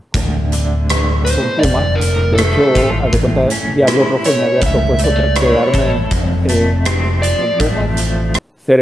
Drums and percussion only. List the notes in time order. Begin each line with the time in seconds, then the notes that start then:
0.14 kick, closed hi-hat
0.52 closed hi-hat
0.89 cross-stick, closed hi-hat
1.26 closed hi-hat
1.63 kick, closed hi-hat
2.01 closed hi-hat
2.38 cross-stick, closed hi-hat
2.75 kick, closed hi-hat
3.13 kick, closed hi-hat
3.50 closed hi-hat
3.87 cross-stick, closed hi-hat
4.24 closed hi-hat
4.61 kick, closed hi-hat
4.98 closed hi-hat
5.35 cross-stick, closed hi-hat
5.74 kick, closed hi-hat
6.11 kick, closed hi-hat
6.48 closed hi-hat
6.85 cross-stick, closed hi-hat
7.23 closed hi-hat
7.60 kick, closed hi-hat
7.97 closed hi-hat
8.34 cross-stick, closed hi-hat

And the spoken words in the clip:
con, con Pumas de hecho, haz de cuenta, Diablos Rojos me había propuesto quedarme con Pumas, ser